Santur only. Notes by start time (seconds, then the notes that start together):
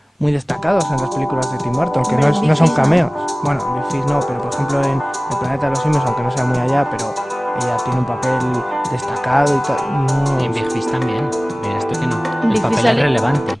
0.50 G3
0.67 G3
0.80 D4
0.98 F4
1.12 G3
1.29 D4
1.42 G4
1.60 G3
1.74 B3
1.91 D4
2.05 B3
2.22 A3
2.36 G3
2.53 G3
2.67 D4
2.84 F4
2.98 G3
3.15 D4
3.29 G4
3.46 G3
3.59 B3
3.76 D4
3.90 B3
4.07 A3
4.21 G3
4.39 G3
4.52 D4
4.69 F4
4.83 G3
5.00 D4
5.13 G4
5.31 G3
5.44 B3
5.62 D4
5.76 B3
5.93 A3
6.07 G3
6.24 G3
6.38 D4
6.55 F4
6.68 G3
6.86 D4
6.99 G4
7.17 G3
7.30 B3
7.48 D4
7.61 B3
7.78 A3
7.92 G3
8.09 G3
8.23 D4
8.40 F4
8.54 G3
8.71 D4
8.85 G4
9.02 G3
9.16 B3
9.33 D4
9.46 B3
9.64 A3
9.77 G3
9.95 G3
10.08 D4
10.25 F4
10.39 D4
10.56 D4
10.70 G4
10.87 G3
11.01 B3
11.18 D4
11.32 B3
11.50 A3
11.63 G3
11.80 G3
11.94 D4
12.11 F4
12.25 D4
12.42 D4
12.55 G4
12.72 G3
12.86 B3
13.03 D4
13.17 B3
13.34 A3
13.48 G3